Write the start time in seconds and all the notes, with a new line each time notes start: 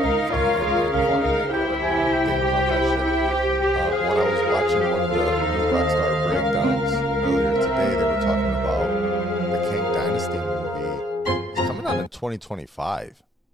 Already playing: A#4 D#5 F5
0.02 C#2 D#4 A#4 F5
0.31 C#2 F4 A#4 C#5 F5
0.61 C#2 G#4 A#4 F5
0.92 C#2 C#4 A#4 F5
1.21 C#2 D#4 A#4 F5
1.51 C2 E4 G4 C5 G5
1.83 G#5
2.12 G5
2.42 G4
2.71 E4 G4
3.01 E4
3.31 G4 G5
3.61 G4
3.90 F2 G#4 F5
4.20 A#4
4.51 G#4
4.81 G4
5.09 D#2 F4 A4
5.13 A4
5.41 D#4
5.71 C4 C5 D#5
6.32 C#2 C#4 A#4 F5
6.63 C4
6.92 A#3 A#4 F5
7.24 C#4
7.54 C2 C4 A#4 C5 E5
7.84 A#3
8.15 G#3
8.46 G3
8.77 F2 G3 G#4 F5
9.40 F3 G#4 C5 F5
9.74 A#4
10.02 G#4
10.33 C5
10.65 A#4
10.95 G#4
11.26 F2 C4 F4 G#4 C5 C6
11.56 F2 C4 F4 G#4 C5 A#5
11.87 F2 C4 F4 G#4 C5 G#5